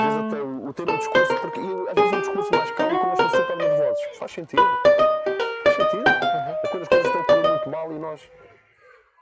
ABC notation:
X:1
M:3/4
L:1/8
Q:"Swing" 1/4=146
K:Bbmix
V:1 name="Hollow-body jazz guitar"
[=A,=A] z3 A c | B3 A G A | B E ^F B c d- | d2 z2 =B d |
e G B d e g | f e d c =B d | e z4 z |]